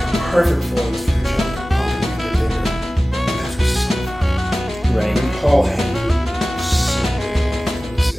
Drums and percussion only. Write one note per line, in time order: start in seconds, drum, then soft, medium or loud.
0.06 snare soft
0.13 snare loud
0.13 hi-hat pedal medium
0.29 snare soft
0.45 kick loud
0.45 snare soft
0.61 snare soft
0.77 snare medium
0.77 hi-hat pedal medium
0.93 snare soft
1.08 kick loud
1.08 snare soft
1.24 snare soft
1.39 snare loud
1.39 hi-hat pedal medium
1.55 snare soft
1.71 kick loud
1.71 snare soft
1.87 snare soft
2.02 snare loud
2.02 hi-hat pedal medium
2.18 snare soft
2.34 kick loud
2.34 snare soft
2.50 snare soft
2.65 snare loud
2.65 hi-hat pedal medium
2.81 snare soft
2.96 kick loud
2.96 snare soft
3.13 snare soft
3.27 snare loud
3.27 hi-hat pedal medium
3.43 snare soft
3.59 kick loud
3.59 snare soft
3.75 snare soft
3.90 snare loud
3.90 hi-hat pedal medium
4.06 snare soft
4.21 kick loud
4.21 snare soft
4.37 snare soft
4.45 snare soft
4.52 snare loud
4.52 hi-hat pedal medium
4.68 snare soft
4.84 kick loud
4.84 snare soft
5.00 snare soft
5.16 snare loud
5.16 hi-hat pedal medium
5.32 snare soft
5.47 kick loud
5.47 snare soft
5.63 snare soft
5.79 snare medium
5.79 hi-hat pedal medium
5.94 snare soft
6.10 kick loud
6.10 snare soft
6.25 snare soft
6.33 snare soft
6.41 snare loud
6.41 hi-hat pedal medium
6.57 snare soft
6.72 kick loud
6.72 snare soft
6.88 snare soft
6.96 snare soft
7.04 snare medium
7.04 hi-hat pedal medium
7.20 snare soft
7.35 kick loud
7.35 snare soft
7.51 snare soft
7.67 snare loud
7.67 hi-hat pedal medium
7.83 snare soft
7.98 kick loud
7.98 snare soft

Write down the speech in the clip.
were perfect foils for each other, Punk and the Undertaker. And The match was so fucking good. Right. And Paul Heyman was so good at what he does.